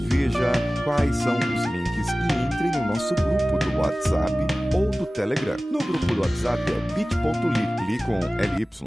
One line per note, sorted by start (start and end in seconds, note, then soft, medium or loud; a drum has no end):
0.11 0.79 A#1 loud
0.11 0.50 F4 medium
0.11 kick loud
0.11 closed hi-hat medium
0.33 1.01 D5 loud
0.33 closed hi-hat medium
0.54 0.75 D4 medium
0.54 snare loud
0.54 closed hi-hat medium
0.76 0.96 F4 medium
0.76 closed hi-hat medium
0.98 1.67 A#2 medium
0.98 1.18 D4 medium
0.98 1.21 F5 medium
0.98 kick loud
0.98 snare soft
0.98 closed hi-hat medium
1.20 1.40 C4 medium
1.20 1.66 F5 loud
1.20 closed hi-hat medium
1.42 1.62 D4 medium
1.42 snare loud
1.42 closed hi-hat medium
1.63 2.03 F4 medium
1.63 2.08 A#5 loud
1.63 closed hi-hat medium
1.85 2.54 A#1 medium
1.85 closed hi-hat medium
2.07 2.28 F4 medium
2.07 2.31 G5 loud
2.07 closed hi-hat medium
2.30 2.50 D4 medium
2.30 2.51 F5 loud
2.30 snare loud
2.30 closed hi-hat medium
2.51 2.72 D4 medium
2.51 2.75 G5 loud
2.51 closed hi-hat medium
2.73 2.94 A#3 medium
2.73 2.97 F5 loud
2.73 closed hi-hat medium
2.95 3.16 F4 medium
2.95 5.80 D#5 medium
2.95 closed hi-hat medium
3.17 3.86 C2 medium
3.17 3.57 G4 medium
3.17 kick loud
3.17 closed hi-hat medium
3.39 closed hi-hat medium
3.61 3.82 D#4 medium
3.61 snare loud
3.61 closed hi-hat medium
3.84 4.03 G4 medium
3.84 closed hi-hat medium
4.05 4.23 C2 medium
4.05 4.25 D#4 medium
4.05 kick loud
4.05 closed hi-hat medium
4.27 4.96 C2 medium
4.27 4.47 D4 medium
4.27 closed hi-hat medium
4.49 4.69 D#4 medium
4.49 snare loud
4.49 closed hi-hat medium
4.71 5.10 G4 medium
4.71 kick medium
4.71 closed hi-hat medium
4.93 closed hi-hat medium
5.15 5.34 G4 medium
5.15 closed hi-hat medium
5.36 5.56 D#4 medium
5.36 snare loud
5.36 closed hi-hat medium
5.58 5.78 D#4 medium
5.58 closed hi-hat medium
5.80 6.00 C4 medium
5.80 snare medium
5.80 closed hi-hat medium
5.94 snare medium
6.02 6.20 F2 medium
6.02 6.22 F4 medium
6.02 closed hi-hat medium
6.09 snare medium
6.23 6.92 A#1 medium
6.23 6.43 F4 medium
6.23 kick loud
6.23 closed hi-hat medium
6.23 crash medium
6.45 6.66 D#4 medium
6.45 6.92 D5 medium
6.45 closed hi-hat soft
6.67 6.87 D4 medium
6.67 snare medium
6.67 closed hi-hat medium
6.89 7.29 A#3 medium
6.89 7.12 D#5 medium
6.89 closed hi-hat medium
7.11 7.80 A#2 medium
7.11 7.33 F5 medium
7.11 kick medium
7.11 closed hi-hat medium
7.33 7.53 C4 medium
7.33 7.79 F5 loud
7.33 closed hi-hat medium
7.55 7.75 D4 medium
7.55 snare medium
7.55 closed hi-hat medium
7.77 8.16 F4 medium
7.77 8.02 A#5 loud
7.77 closed hi-hat soft
7.99 8.58 A#1 medium
7.99 8.21 G5 medium
7.99 closed hi-hat medium
8.21 8.41 F4 medium
8.21 8.58 F5 loud
8.21 closed hi-hat soft
8.43 8.58 D4 medium
8.43 snare medium
8.43 closed hi-hat medium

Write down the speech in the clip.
veja quais são os links e entre no nosso grupo do WhatsApp ou do Telegram. No grupo do WhatsApp é bit.ly, li com LY,